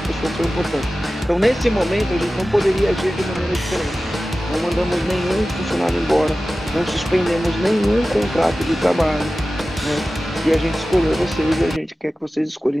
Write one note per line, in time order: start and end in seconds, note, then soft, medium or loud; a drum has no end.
0.05 0.41 D1 loud
0.05 0.42 D2 medium
0.05 0.43 A2 loud
0.05 0.43 D3 loud
0.05 kick loud
0.05 ride medium
0.25 snare loud
0.43 0.61 D1 loud
0.43 0.63 D2 loud
0.43 0.63 A2 loud
0.43 0.63 D3 loud
0.43 kick loud
0.43 ride medium
0.62 0.81 A1 loud
0.62 0.82 A2 medium
0.62 0.83 E3 loud
0.62 0.83 A3 loud
0.62 snare loud
0.83 1.01 G1 loud
0.83 1.02 G2 loud
0.83 1.01 D3 loud
0.83 1.02 G3 loud
0.83 kick loud
0.83 ride medium
1.02 1.20 D2 loud
1.02 1.21 D3 medium
1.02 1.22 A3 loud
1.02 1.22 D4 loud
1.02 snare loud
1.22 muted picked electric bass stroke soft
1.22 muted distorted electric guitar stroke medium
1.22 kick loud
1.22 ride medium
1.41 1.59 D1 loud
1.41 1.60 D2 medium
1.41 1.60 A2 loud
1.41 1.61 D3 loud
1.41 snare loud
1.61 1.97 A1 loud
1.61 1.99 A2 medium
1.61 2.00 E3 loud
1.61 2.00 A3 loud
1.61 kick loud
1.61 ride medium
1.81 snare loud
2.00 2.18 C2 loud
2.00 2.18 C3 loud
2.00 2.19 G3 loud
2.00 2.19 C4 loud
2.00 kick loud
2.00 ride medium
2.19 2.38 B1 loud
2.19 2.38 B2 medium
2.19 2.39 F#3 loud
2.19 2.39 B3 loud
2.19 snare loud
2.38 2.56 D1 medium
2.38 2.54 D2 medium
2.38 2.55 A2 medium
2.38 ride medium
2.57 2.76 D1 loud
2.57 2.76 D2 loud
2.57 2.77 A2 loud
2.57 2.78 D3 loud
2.57 snare loud
2.77 3.14 F#1 medium
2.77 3.15 F#2 loud
2.77 3.16 C#3 loud
2.77 3.16 F#3 loud
2.77 kick loud
2.77 ride medium
2.98 snare loud
3.15 3.34 D1 loud
3.15 3.34 D2 medium
3.15 3.35 A2 medium
3.15 3.35 D3 loud
3.15 snare medium
3.35 3.54 E1 medium
3.35 3.53 E2 medium
3.35 3.54 B2 loud
3.35 3.54 E3 loud
3.35 floor tom loud
3.53 3.68 D1 medium
3.53 3.72 D2 loud
3.53 3.73 A2 loud
3.53 3.73 D3 loud
3.53 kick loud
3.53 crash loud
3.73 3.87 D1 medium
3.73 3.92 D2 medium
3.73 3.92 A2 medium
3.73 3.93 D3 medium
3.73 snare loud
3.84 kick medium
3.93 4.07 D1 medium
3.93 4.12 D2 medium
3.93 4.11 A2 loud
3.93 4.12 D3 medium
3.93 kick loud
3.93 ride medium
4.11 4.25 A1 loud
4.11 4.31 A2 loud
4.11 4.32 E3 loud
4.11 4.33 A3 loud
4.11 snare loud
4.32 4.58 A1 loud
4.32 4.50 A2 loud
4.32 4.51 E3 loud
4.32 4.52 A3 loud
4.32 kick loud
4.32 ride medium
4.51 4.69 A2 medium
4.51 4.70 E3 medium
4.51 4.70 A3 medium
4.51 snare loud
4.70 4.85 C#2 loud
4.70 4.89 A2 medium
4.70 4.90 E3 medium
4.70 4.90 A3 loud
4.70 kick loud
4.70 ride medium
4.89 5.03 C2 loud
4.89 5.09 C3 medium
4.89 5.10 G3 medium
4.89 5.11 C4 loud
4.89 snare loud
5.01 kick medium
5.10 5.23 C2 loud
5.10 5.29 C3 loud
5.10 5.29 G3 loud
5.10 5.30 C4 loud
5.10 kick loud
5.10 ride medium
5.30 5.43 C2 loud
5.30 5.47 C3 medium
5.30 5.48 G3 loud
5.30 5.48 C4 loud
5.30 snare loud
5.40 kick medium
5.48 5.76 C2 loud
5.48 5.67 C3 medium
5.48 5.68 G3 medium
5.48 5.69 C4 loud
5.48 kick medium
5.48 ride medium
5.68 5.87 C3 medium
5.68 5.87 G3 medium
5.68 5.88 C4 medium
5.68 snare loud
5.88 6.02 G1 loud
5.88 6.06 G2 loud
5.88 6.07 D3 loud
5.88 6.07 G3 loud
5.88 kick loud
5.88 ride medium
6.07 6.21 G1 medium
6.07 6.25 G2 loud
6.07 6.25 D3 medium
6.07 6.26 G3 loud
6.07 snare loud
6.26 6.54 C#2 loud
6.26 6.45 G2 loud
6.26 6.46 D3 medium
6.26 6.47 G3 loud
6.26 kick loud
6.26 ride medium
6.46 6.65 G2 medium
6.46 6.65 D3 medium
6.46 6.66 G3 loud
6.46 snare loud
6.57 kick medium
6.65 6.80 D1 loud
6.65 6.83 D2 loud
6.65 6.84 A2 loud
6.65 6.85 D3 loud
6.65 kick loud
6.65 ride medium
6.84 6.98 D1 medium
6.84 7.04 D2 medium
6.84 7.04 A2 medium
6.84 7.05 D3 loud
6.84 snare loud
6.96 kick medium
7.05 7.18 B1 loud
7.05 7.23 D2 medium
7.05 7.24 A2 loud
7.05 7.24 D3 medium
7.05 kick medium
7.05 ride medium
7.25 7.38 A1 loud
7.25 7.43 A2 medium
7.25 7.44 E3 loud
7.25 7.45 A3 loud
7.25 snare loud
7.44 7.70 A1 loud
7.44 7.63 A2 medium
7.44 7.64 E3 loud
7.44 7.64 A3 loud
7.44 kick loud
7.44 ride medium
7.64 7.83 A2 medium
7.64 7.84 E3 medium
7.64 7.84 A3 loud
7.64 snare loud
7.84 7.96 C#2 loud
7.84 8.02 A2 medium
7.84 8.02 E3 loud
7.84 8.02 A3 medium
7.84 kick loud
7.84 ride medium
8.02 8.15 C2 medium
8.02 8.22 C3 loud
8.02 8.23 G3 loud
8.02 8.23 C4 loud
8.02 snare loud
8.13 kick medium
8.22 8.35 C2 loud
8.22 8.40 C3 loud
8.22 8.41 G3 loud
8.22 8.42 C4 loud
8.22 kick loud
8.22 ride medium
8.40 8.53 C2 medium
8.40 8.60 C3 medium
8.40 8.60 G3 medium
8.40 8.61 C4 loud
8.40 snare loud
8.51 kick loud
8.61 8.86 F#1 loud
8.61 8.79 C3 medium
8.61 8.80 G3 loud
8.61 8.81 C4 loud
8.61 kick medium
8.61 ride medium
8.81 8.98 C3 medium
8.81 8.99 G3 medium
8.81 8.99 C4 loud
8.81 snare loud
9.00 9.13 G1 loud
9.00 9.19 G2 medium
9.00 9.20 D3 loud
9.00 9.20 G3 loud
9.00 kick loud
9.00 ride medium
9.19 9.32 G1 medium
9.19 9.37 G2 medium
9.19 9.38 D3 medium
9.19 9.39 G3 medium
9.19 snare loud
9.38 9.64 G1 loud
9.38 9.56 G2 medium
9.38 9.57 D3 medium
9.38 9.58 G3 loud
9.38 kick loud
9.38 ride medium
9.57 9.75 G2 loud
9.57 9.76 D3 loud
9.57 9.76 G3 loud
9.57 snare loud
9.68 kick medium
9.77 9.90 D1 loud
9.77 9.95 D2 loud
9.77 9.95 A2 loud
9.77 9.96 D3 loud
9.77 kick loud
9.77 crash loud
9.95 10.08 D1 medium
9.95 10.13 D2 medium
9.95 10.14 A2 medium
9.95 10.15 D3 medium
9.95 snare loud
10.06 kick loud
10.15 10.28 G#1 loud
10.15 10.33 D2 medium
10.15 10.32 A2 medium
10.15 10.34 D3 medium
10.15 kick medium
10.15 ride medium
10.34 10.47 A1 loud
10.34 10.52 A2 loud
10.34 10.53 E3 loud
10.34 10.54 A3 loud
10.34 snare loud
10.53 10.80 A1 medium
10.53 10.71 A2 loud
10.53 10.72 E3 loud
10.53 10.73 A3 loud
10.53 kick loud
10.53 ride medium
10.73 10.91 A2 medium
10.73 10.92 E3 medium
10.73 10.93 A3 medium
10.73 snare loud
10.92 11.06 B1 medium
10.92 11.11 A2 loud
10.92 11.11 E3 medium
10.92 11.12 A3 loud
10.92 kick loud
10.92 ride medium
11.11 11.24 C2 loud
11.11 11.30 C3 loud
11.11 11.31 G3 loud
11.11 11.32 C4 medium
11.11 snare loud
11.22 kick medium
11.31 11.44 C2 loud
11.31 11.50 C3 loud
11.31 11.51 G3 loud
11.31 11.51 C4 loud
11.31 kick loud
11.31 ride medium
11.51 11.63 C2 medium
11.51 11.70 C3 medium
11.51 11.70 G3 loud
11.51 11.71 C4 loud
11.51 snare loud
11.61 kick loud
11.70 11.76 C2 loud
11.70 11.76 C3 medium
11.70 11.76 G3 loud
11.70 11.76 C4 medium
11.70 kick loud
11.70 ride medium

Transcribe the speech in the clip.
pessoas são importantes. Então, nesse momento, a gente não poderia agir de maneira diferente. Não mandamos nenhum funcionário embora, não suspendemos nenhum contrato de trabalho, né? e a gente escolheu vocês e a gente quer que vocês escolham.